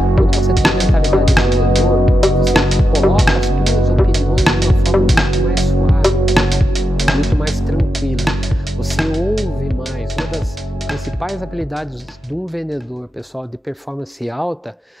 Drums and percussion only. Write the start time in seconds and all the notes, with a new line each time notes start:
0.18 kick, low woodblock
0.33 closed hi-hat
0.57 kick, closed hi-hat
0.65 cross-stick
0.80 closed hi-hat
0.89 kick
1.04 closed hi-hat
1.13 low woodblock
1.28 kick, closed hi-hat
1.37 cross-stick
1.52 closed hi-hat
1.76 closed hi-hat
2.08 kick
2.23 closed hi-hat, low woodblock
2.47 closed hi-hat
2.56 cross-stick
2.71 closed hi-hat
2.79 kick
2.95 closed hi-hat
3.03 low woodblock
3.18 kick, closed hi-hat
3.27 cross-stick
3.43 closed hi-hat
3.66 closed hi-hat
3.99 kick, low woodblock
4.14 closed hi-hat
4.38 kick, closed hi-hat
4.46 cross-stick
4.62 closed hi-hat
4.70 kick
4.86 closed hi-hat
4.94 low woodblock
5.09 kick, closed hi-hat
5.17 cross-stick
5.33 closed hi-hat
5.57 closed hi-hat
5.89 kick
6.04 closed hi-hat, low woodblock
6.28 closed hi-hat
6.37 cross-stick
6.52 closed hi-hat
6.61 kick
6.75 closed hi-hat
7.00 closed hi-hat
7.08 cross-stick
7.23 closed hi-hat
7.32 kick
7.47 closed hi-hat
7.80 kick
7.95 closed hi-hat
8.19 closed hi-hat
8.27 cross-stick
8.43 closed hi-hat
8.51 kick
8.67 closed hi-hat
8.90 closed hi-hat
8.99 cross-stick
9.14 closed hi-hat
9.38 closed hi-hat
9.71 kick
9.86 closed hi-hat
10.10 closed hi-hat
10.18 cross-stick
10.34 closed hi-hat
10.42 kick
10.57 closed hi-hat
10.81 closed hi-hat
10.89 cross-stick
11.05 closed hi-hat
11.13 kick
11.29 closed hi-hat
11.61 kick
11.76 closed hi-hat
12.00 closed hi-hat
12.08 cross-stick
12.24 closed hi-hat
12.32 kick
12.48 closed hi-hat
12.72 closed hi-hat
12.81 cross-stick
12.96 closed hi-hat
13.20 closed hi-hat
13.43 closed hi-hat
13.52 kick
13.67 closed hi-hat
13.91 closed hi-hat
14.00 cross-stick
14.15 closed hi-hat